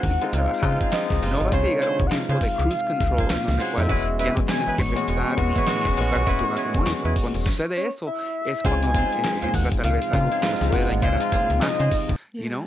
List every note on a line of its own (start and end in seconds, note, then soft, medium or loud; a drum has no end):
0.00 0.18 D#2 medium
0.00 0.21 G#3 medium
0.00 0.22 C4 medium
0.00 0.22 D#4 medium
0.00 0.22 F4 medium
0.00 0.36 F#5 medium
0.00 kick loud
0.00 open hi-hat medium
0.21 0.53 G#3 medium
0.21 0.53 C4 medium
0.21 0.53 D#4 medium
0.21 0.53 F4 medium
0.21 closed hi-hat medium
0.33 0.48 C#2 loud
0.33 0.95 F5 loud
0.33 closed hi-hat medium
0.62 0.78 C#3 medium
0.62 0.86 G#3 medium
0.62 0.86 C4 medium
0.62 0.86 D#4 medium
0.62 0.86 F4 medium
0.62 kick loud
0.62 closed hi-hat medium
0.80 0.91 C#4 medium
0.80 0.91 F4 medium
0.80 0.92 G#4 medium
0.80 0.92 C5 medium
0.80 kick medium
0.80 closed hi-hat medium
0.93 1.16 G#3 medium
0.93 1.16 C4 medium
0.93 1.16 D#4 medium
0.93 1.16 F4 medium
0.93 1.52 D#5 medium
0.93 snare loud
0.93 clap medium
0.93 closed hi-hat medium
1.10 1.20 C#2 medium
1.10 kick medium
1.10 snare medium
1.22 1.37 F#1 medium
1.22 2.08 C3 medium
1.22 2.08 G#3 medium
1.22 2.09 D#4 medium
1.22 2.09 F4 medium
1.22 open hi-hat medium
1.40 1.50 G#1 medium
1.40 closed hi-hat soft
1.51 1.67 C#2 loud
1.51 1.68 C#4 medium
1.51 1.68 F4 medium
1.51 1.68 G#4 medium
1.51 1.68 C5 medium
1.51 2.08 C#5 loud
1.51 kick loud
1.51 closed hi-hat medium
1.81 1.98 C#4 medium
1.81 1.98 F4 medium
1.81 1.98 G#4 medium
1.81 1.98 C5 medium
1.81 closed hi-hat medium
1.99 2.09 C#2 medium
1.99 kick loud
1.99 closed hi-hat medium
2.07 2.14 F#5 medium
2.12 2.19 C#3 medium
2.12 3.63 F5 loud
2.12 snare loud
2.12 clap loud
2.12 closed hi-hat medium
2.29 2.39 C#3 loud
2.29 2.40 C#4 medium
2.29 2.40 F4 medium
2.29 2.40 G#4 medium
2.29 2.40 C5 medium
2.41 kick medium
2.41 open hi-hat medium
2.59 2.69 C#2 medium
2.59 closed hi-hat medium
2.71 closed hi-hat medium
3.00 3.25 C#2 medium
3.00 kick loud
3.00 closed hi-hat medium
3.18 3.29 C#4 medium
3.18 3.29 F4 medium
3.18 3.29 G#4 medium
3.18 3.29 C5 medium
3.18 kick loud
3.18 closed hi-hat medium
3.30 3.37 C#2 soft
3.30 snare loud
3.30 clap loud
3.30 closed hi-hat medium
3.48 3.58 C#2 medium
3.48 snare medium
3.59 3.76 C#4 medium
3.59 3.76 F4 medium
3.59 3.76 G#4 medium
3.59 3.76 C5 medium
3.59 3.78 F#5 loud
3.59 open hi-hat medium
3.78 3.88 F2 medium
3.78 3.86 G#3 medium
3.78 3.86 C4 medium
3.78 3.86 D#4 medium
3.78 3.87 F4 medium
3.78 4.17 E5 loud
3.78 closed hi-hat soft
3.89 4.29 E1 loud
3.89 7.43 E3 medium
3.89 4.67 G#3 medium
3.89 4.67 B3 medium
3.89 7.43 B3 medium
3.89 4.06 C#4 medium
3.89 4.67 C#4 medium
3.89 7.43 C#4 medium
3.89 4.06 E4 medium
3.89 4.67 F#4 medium
3.89 4.06 G#4 medium
3.89 7.43 G#4 medium
3.89 4.06 B4 loud
3.89 kick loud
3.89 closed hi-hat medium
4.19 4.35 C#4 medium
4.19 4.35 E4 medium
4.19 4.36 G#4 medium
4.19 4.36 B4 medium
4.19 4.33 E5 loud
4.19 closed hi-hat medium
4.37 kick loud
4.37 closed hi-hat medium
4.49 4.81 G#5 loud
4.49 snare loud
4.49 clap loud
4.49 closed hi-hat medium
4.66 4.72 G#1 soft
4.66 4.77 C#4 medium
4.66 4.78 E4 medium
4.66 4.78 G#4 medium
4.66 4.78 B4 medium
4.78 4.93 G#1 medium
4.78 7.76 C#6 loud
4.78 kick medium
4.78 open hi-hat medium
4.96 5.28 G#3 medium
4.96 5.28 B3 medium
4.96 5.28 C#4 medium
4.96 5.28 F#4 medium
4.96 closed hi-hat medium
5.08 5.23 E1 loud
5.08 closed hi-hat medium
5.37 5.53 E2 medium
5.37 5.61 G#3 medium
5.37 5.61 B3 medium
5.37 5.61 C#4 medium
5.37 5.61 F#4 loud
5.37 kick loud
5.37 closed hi-hat medium
5.55 5.67 C#4 medium
5.55 5.67 E4 medium
5.55 5.67 G#4 medium
5.55 5.67 B4 medium
5.55 kick loud
5.55 closed hi-hat medium
5.67 5.90 G#3 medium
5.67 5.91 B3 medium
5.67 5.91 C#4 medium
5.67 5.91 F#4 loud
5.67 snare loud
5.67 clap loud
5.67 closed hi-hat medium
5.85 5.95 E1 loud
5.85 kick medium
5.85 snare medium
5.97 6.12 A#1 loud
5.97 6.83 G#3 medium
5.97 6.83 B3 medium
5.97 6.84 C#4 medium
5.97 6.84 F#4 loud
5.97 open hi-hat medium
6.15 6.25 B1 medium
6.15 closed hi-hat soft
6.26 6.42 E1 loud
6.26 6.43 C#4 medium
6.26 6.43 E4 medium
6.26 6.43 G#4 medium
6.26 6.44 B4 loud
6.26 kick loud
6.26 closed hi-hat medium
6.26 tambourine medium
6.56 6.73 C#4 medium
6.56 6.73 E4 medium
6.56 6.73 G#4 medium
6.56 6.73 B4 medium
6.56 closed hi-hat medium
6.74 6.85 E1 medium
6.74 kick loud
6.74 closed hi-hat medium
6.86 6.94 E2 medium
6.86 snare loud
6.86 clap medium
6.86 closed hi-hat medium
6.86 tambourine loud
7.04 7.14 E2 loud
7.04 7.15 C#4 medium
7.04 7.15 E4 medium
7.04 7.15 G#4 medium
7.04 7.15 B4 medium
7.16 kick loud
7.16 open hi-hat medium
7.16 tambourine medium
7.34 7.44 E1 medium
7.34 closed hi-hat medium
7.46 kick loud
7.46 snare medium
7.77 7.90 C#5 loud
8.07 8.67 E5 loud
8.64 9.05 C#2 loud
8.64 12.16 C3 medium
8.64 8.88 G#3 medium
8.64 12.16 G#3 medium
8.64 8.88 C4 medium
8.64 8.81 C#4 medium
8.64 8.88 D#4 medium
8.64 8.81 F4 medium
8.64 12.16 F4 medium
8.64 8.88 F4 medium
8.64 8.81 G#4 medium
8.64 8.81 C5 medium
8.64 9.54 G#5 loud
8.64 kick loud
8.64 closed hi-hat medium
8.64 tambourine medium
8.82 closed hi-hat medium
8.94 9.80 G#3 medium
8.94 9.81 C4 medium
8.94 9.11 C#4 medium
8.94 9.81 D#4 medium
8.94 9.11 F4 medium
8.94 9.81 F4 medium
8.94 9.11 G#4 medium
8.94 9.11 C5 medium
8.94 kick loud
8.94 closed hi-hat medium
8.94 tambourine medium
9.12 closed hi-hat medium
9.24 snare loud
9.24 clap medium
9.24 closed hi-hat medium
9.24 tambourine loud
9.42 9.47 D#2 soft
9.42 9.53 C#4 medium
9.42 9.53 F4 medium
9.42 9.53 G#4 medium
9.42 9.53 C5 medium
9.42 closed hi-hat medium
9.54 9.69 D#2 loud
9.54 9.68 F#5 medium
9.54 kick medium
9.54 open hi-hat medium
9.54 tambourine medium
9.72 kick medium
9.72 closed hi-hat medium
9.84 9.99 C#2 loud
9.84 10.75 F5 loud
9.84 closed hi-hat medium
9.84 tambourine medium
10.02 closed hi-hat medium
10.13 10.28 C#3 loud
10.13 10.36 G#3 medium
10.13 10.36 C4 medium
10.13 10.37 D#4 medium
10.13 10.37 F4 medium
10.13 kick loud
10.13 closed hi-hat medium
10.13 tambourine medium
10.31 10.42 C#4 medium
10.31 10.42 F4 medium
10.31 10.42 G#4 medium
10.31 10.42 C5 medium
10.31 closed hi-hat medium
10.42 10.97 G#3 medium
10.42 10.98 C4 medium
10.42 10.98 D#4 medium
10.42 10.98 F4 medium
10.42 snare loud
10.42 clap medium
10.42 closed hi-hat medium
10.42 tambourine medium
10.61 10.71 C#2 medium
10.61 snare medium
10.61 closed hi-hat soft
10.73 10.88 F#1 loud
10.73 10.98 F#5 loud
10.73 kick loud
10.73 open hi-hat medium
10.90 11.01 G#1 loud
10.90 closed hi-hat soft
10.98 11.19 C#4 medium
10.98 11.04 F#5 medium
11.02 11.17 C#2 loud
11.02 11.19 F4 medium
11.02 11.19 G#4 medium
11.02 11.19 C5 loud
11.02 11.62 F5 loud
11.02 kick loud
11.02 closed hi-hat medium
11.02 tambourine medium
11.20 12.05 G#3 medium
11.20 12.05 C4 medium
11.20 12.05 D#4 medium
11.20 12.05 F4 medium
11.20 closed hi-hat medium
11.32 11.48 C#4 medium
11.32 11.48 F4 medium
11.32 11.48 G#4 medium
11.32 11.49 C5 medium
11.32 kick loud
11.32 closed hi-hat medium
11.32 tambourine medium
11.50 11.60 C#2 medium
11.50 closed hi-hat medium
11.62 11.69 C#3 medium
11.62 12.16 D#5 loud
11.62 snare loud
11.62 clap loud
11.62 closed hi-hat medium
11.62 tambourine loud
11.79 11.90 C#3 loud
11.79 11.90 C#4 medium
11.79 11.90 F4 medium
11.79 11.90 G#4 medium
11.79 11.91 C5 medium
11.79 closed hi-hat medium
11.91 kick loud
11.91 open hi-hat medium
11.91 tambourine medium
12.09 12.16 C#2 medium
12.09 kick medium
12.09 closed hi-hat medium